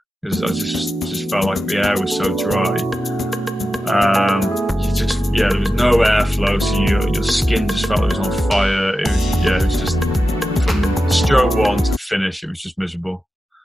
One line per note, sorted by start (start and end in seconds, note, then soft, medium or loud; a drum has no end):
0.31 2.46 E3 medium
0.31 1.93 A3 medium
0.31 1.94 B3 medium
0.31 1.94 D4 medium
0.31 low conga medium
0.31 shaker medium
0.36 1.95 F#4 medium
0.47 shaker medium
0.60 shaker loud
0.74 high conga medium
0.74 shaker soft
0.87 shaker medium
1.01 high conga medium
1.01 shaker medium
1.14 shaker medium
1.29 shaker medium
1.42 low conga medium
1.42 shaker medium
1.56 high conga medium
1.56 shaker soft
1.69 shaker medium
1.84 high conga medium
1.84 shaker medium
1.96 2.11 A3 medium
1.96 2.10 F#4 medium
1.96 shaker medium
2.11 2.24 C#4 medium
2.11 2.24 A4 medium
2.11 shaker medium
2.24 2.38 D4 medium
2.24 2.38 B4 medium
2.24 high conga medium
2.24 shaker medium
2.38 2.52 F#4 medium
2.38 2.64 D5 medium
2.38 shaker medium
2.49 4.37 B2 medium
2.49 4.38 A3 medium
2.49 3.85 C#4 medium
2.49 3.85 E4 medium
2.49 low conga medium
2.49 shaker medium
2.54 3.86 F#4 medium
2.65 shaker medium
2.78 shaker loud
2.92 cross-stick medium
2.92 high conga medium
2.92 shaker soft
3.05 shaker medium
3.19 high conga medium
3.19 shaker medium
3.32 cross-stick medium
3.32 shaker medium
3.47 cross-stick medium
3.47 shaker medium
3.60 low conga medium
3.60 shaker medium
3.74 cross-stick medium
3.74 high conga medium
3.74 shaker soft
3.87 4.14 E4 medium
3.87 4.14 C#5 medium
3.87 4.13 E5 medium
3.87 shaker medium
4.01 high conga medium
4.01 shaker medium
4.14 4.29 D4 medium
4.14 4.29 B4 medium
4.14 4.66 G#5 medium
4.14 shaker medium
4.29 4.55 A4 medium
4.29 cross-stick medium
4.29 shaker medium
4.40 6.55 A3 medium
4.40 6.56 B3 medium
4.40 6.57 E4 medium
4.40 high conga medium
4.40 shaker medium
4.45 4.50 G4 medium
4.51 6.61 G#4 medium
4.56 shaker medium
4.69 8.47 F#1 medium
4.69 low conga medium
4.69 shaker medium
4.83 shaker medium
4.96 shaker loud
5.11 cross-stick medium
5.11 high conga medium
5.11 shaker soft
5.24 shaker medium
5.38 high conga medium
5.38 shaker medium
5.51 cross-stick medium
5.51 shaker medium
5.65 cross-stick medium
5.65 shaker medium
5.78 low conga medium
5.78 shaker medium
5.92 high conga medium
5.92 shaker medium
6.06 cross-stick medium
6.06 shaker medium
6.20 high conga medium
6.20 shaker medium
6.33 shaker medium
6.47 cross-stick medium
6.47 shaker medium
6.59 6.66 G#3 medium
6.59 7.94 B3 medium
6.59 7.95 E4 medium
6.59 high conga medium
6.59 shaker medium
6.63 8.50 A3 medium
6.63 7.95 F#4 medium
6.75 shaker medium
6.87 kick loud
6.87 low conga medium
6.87 shaker medium
7.01 shaker medium
7.14 shaker loud
7.29 cross-stick medium
7.29 high conga medium
7.29 shaker soft
7.42 kick loud
7.42 shaker medium
7.56 high conga medium
7.56 shaker medium
7.69 cross-stick medium
7.69 shaker medium
7.83 cross-stick medium
7.83 shaker medium
7.96 8.11 E4 medium
7.96 8.10 C#5 medium
7.96 kick loud
7.96 low conga medium
7.96 shaker medium
8.10 8.23 B4 medium
8.10 cross-stick loud
8.10 high conga medium
8.10 shaker soft
8.24 8.38 C#4 medium
8.24 8.38 A4 medium
8.24 shaker medium
8.38 8.65 B3 medium
8.38 8.64 G#4 medium
8.38 kick medium
8.38 high conga medium
8.38 shaker medium
8.51 kick loud
8.51 snare medium
9.04 9.29 E2 loud
9.04 11.22 E3 medium
9.04 10.38 A3 medium
9.04 10.39 B3 medium
9.04 11.97 B3 medium
9.04 11.22 D4 medium
9.04 10.40 D4 medium
9.04 11.22 F#4 medium
9.04 11.22 A4 medium
9.04 kick loud
9.04 crash loud
9.04 impact medium
9.04 low conga medium
9.04 shaker medium
9.08 10.41 F#4 medium
9.20 shaker medium
9.33 9.79 E2 loud
9.33 shaker loud
9.47 cross-stick medium
9.47 high conga medium
9.47 shaker soft
9.60 kick loud
9.60 shaker medium
9.74 high conga medium
9.74 shaker medium
9.87 10.11 E2 loud
9.87 cross-stick medium
9.87 shaker medium
10.02 cross-stick medium
10.02 high conga medium
10.02 shaker medium
10.15 kick loud
10.15 low conga medium
10.15 shaker medium
10.29 high conga medium
10.29 shaker medium
10.42 cross-stick loud
10.42 shaker medium
10.56 kick loud
10.56 high conga medium
10.56 shaker medium
10.69 10.93 D2 loud
10.69 kick medium
10.69 clap medium
10.69 low conga medium
10.69 shaker medium
10.83 10.97 D4 medium
10.83 10.96 B4 medium
10.83 cross-stick medium
10.83 shaker medium
10.97 11.09 E2 medium
10.97 11.11 C#4 medium
10.97 11.10 A4 medium
10.97 high conga medium
10.97 shaker medium
11.11 11.22 E2 medium
11.11 11.37 G#3 medium
11.11 11.30 E4 medium
11.11 shaker medium
11.22 11.97 B1 loud
11.22 11.97 A3 medium
11.22 11.97 C#4 medium
11.22 11.31 D4 medium
11.22 11.97 E4 medium
11.22 kick loud
11.22 low conga medium
11.22 shaker medium
11.27 11.97 F#4 medium
11.32 11.97 E4 medium
11.38 shaker medium
11.51 shaker loud
11.65 cross-stick loud
11.65 high conga medium
11.65 shaker soft
11.78 kick loud
11.78 shaker medium
11.92 high conga medium
11.92 shaker medium